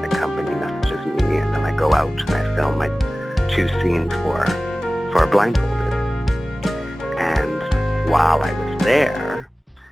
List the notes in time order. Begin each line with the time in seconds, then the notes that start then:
Already playing: D#2 C#3 G3 A#3 D#4 G4
0.11 C#4 D#4 G4, snare, ride
0.47 C#4 D#4 F4 G4, ride
0.82 C#4 D#4 G4, kick, ride
1.18 G#1 F3 G#3 C#4 F4 G#4, kick, ride
1.22 G#4
1.53 C#4 F4 G#4, ride
1.88 C#4 F4 G#4, kick, ride
1.93 snare
2.27 G#1 C3 D#3 A#3 C4 D#4 G#4 A#4 D#5, snare, ride
2.63 C4 G#4 A#4 C#5, ride
3.00 C4 G#4 A#4 C5, kick, ride
3.37 F#1 C#3 F3 F#3 F4 F#4 A#4, kick, ride
3.72 F4 F#4 A#4, ride
4.08 F4 F#4 G#4 A#4, ride
4.12 snare
4.46 F4 F#4 A#4 C5, snare, ride
4.82 F4 F#4 A#4, ride
5.18 F4 F#4 A#4 C5, kick, ride
5.54 A#1 C#4 F4 G#4 A#4, kick, ride
5.58 C#3 G#3
5.91 C#4 G#4 A#4, ride
6.27 C#4 G#4 A#4, kick, snare, ride
6.63 C#4 G#4 A#4 D#5, snare, ride
6.99 C#4 G#4 A#4 C#5, ride
7.34 C#4 G#4 A#4 C5, kick, ride
7.71 G#1 D#3 F#3 C4 F#4 G#4, kick, ride
8.07 C4 F#4 G#4 A#4, ride
8.43 C4 F#4 G#4, snare, ride
8.47 G#4
8.79 C4 F#4 G#4 C5, snare, ride
9.15 C4 F#4 G#4, ride
9.19 A#4